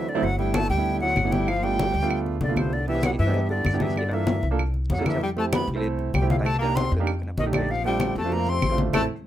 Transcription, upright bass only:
0.22 0.66 G1 medium
0.70 1.13 D2 medium
1.16 1.89 G1 medium
1.94 2.38 D2 medium
2.41 3.13 C2 medium
3.19 3.63 G2 medium
3.66 4.38 G2 loud
4.43 4.86 C2 medium
4.90 5.62 F2 medium
5.67 6.11 C2 medium
6.14 6.86 C2 medium
6.92 7.35 F2 loud
7.37 8.10 A#1 medium
8.15 8.59 F2 medium
8.62 8.91 A1 loud
8.94 9.05 A1 medium

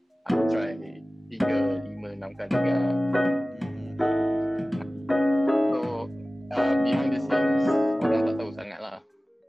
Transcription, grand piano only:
0.31 0.52 B3 soft
0.31 0.52 E4 soft
0.31 0.52 A4 soft
0.31 0.53 C#5 soft
1.40 1.61 C#4 soft
1.40 1.62 F#4 soft
1.40 1.62 B4 soft
1.40 1.62 D#5 medium
2.52 3.07 C#4 soft
2.52 3.07 F#4 soft
2.52 3.08 B4 soft
2.52 3.08 D#5 soft
3.13 3.24 C#4 medium
3.13 3.24 F#4 medium
3.13 3.25 B4 medium
3.13 3.25 D#5 medium
3.99 4.54 E4 soft
3.99 4.55 A4 soft
3.99 4.55 D#5 soft
3.99 4.55 F#5 medium
5.09 5.44 C#4 soft
5.09 5.45 F#4 soft
5.09 5.45 B4 soft
5.09 5.45 D#5 medium
5.47 5.67 D#4 medium
5.47 5.68 G#4 soft
5.47 5.68 C#5 soft
5.47 5.68 E5 medium
6.56 7.11 C#4 soft
6.56 7.12 F#4 soft
6.56 7.12 B4 soft
6.56 7.12 D#5 medium
7.30 7.65 C#4 medium
7.30 7.65 F#4 soft
7.30 7.66 B4 medium
7.30 7.66 D#5 medium
7.67 7.87 D#4 medium
7.67 7.88 G#4 soft
7.67 7.88 C#5 soft
7.67 7.89 E5 medium
8.02 8.24 B3 soft
8.02 8.24 E4 soft
8.02 8.24 A4 soft
8.02 8.25 C#5 medium

